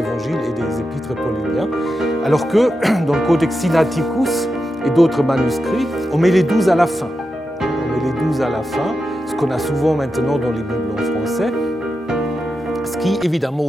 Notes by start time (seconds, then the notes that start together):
Already playing: D#2 D#3 D#4 G4 G#4 C5 D#5
0.04 D#4 G4 G#4 C5
0.32 D#4 G4 G#4 C5
0.60 D#2 D#3 A#3 D#4 G4 A#4
1.16 A#3 D#4 G4 C5
1.44 A#3 D#4 G4 A#4
1.72 A#3 D#4 G4 A#4 D6
1.86 C6
2.00 A#3 D#4 G4 A#4 A#5
2.27 A#3 D#4 G4 C5
2.42 G5
2.56 D#5
2.70 F5
2.85 D#5
2.98 A#4
3.12 D#2 D#3 A#3 D4 F4 A#4
3.40 A#3 D4 F4 A#4
3.69 A#3 D4 F4 A#4
3.97 A#3 D4 F4 A#4
4.25 A#3 D4 F4 A#4
4.52 A#3 D4 F4 A#4
4.80 A#3 D4 F4 A#4
5.08 A#3 D4 F4 A#4
5.36 D#2 D#3 A#3 D#4 G4 A#4
5.64 A#3 D#4 G4 C5
5.92 A#3 D#4 G4 A#4
6.20 A#3 D#4 G4 A#4
6.48 A#3 D#4 G4 A#4
6.76 A#3 D#4 G4 A#4
7.19 G5
7.33 D#5
7.47 A#4
7.60 D#2 D#3 C4 D#4 G4 G#4
7.88 C4 D#4 G4 G#4
8.16 C4 D#4 G4 G#4
8.44 C4 D#4 G4 G#4
8.72 C4 D#4 G4 G#4
9.00 C4 D#4 G4 G#4
9.29 C4 D#4 G4 G#4
9.57 D#2 D#3 A#3 D#4 G4 G#4
9.64 A#4
10.13 A#3 D#4 G4 A#4
10.41 A#3 D#4 G4 A#4
10.69 A#3 D#4 G4 A#4
10.97 A#3 D#4 G4 A#4
11.24 A#3 D#4 G4 A#4
11.53 A#3 D#4 G4 A#4
11.81 A#3 D#4 G4 A#4
12.08 D#2 D#3 A#3 D4 F4 A#4
12.37 A#3 D4 F4 A#4
12.64 A#3 D4 F4 A#4
12.93 A#3 D4 F4 A#4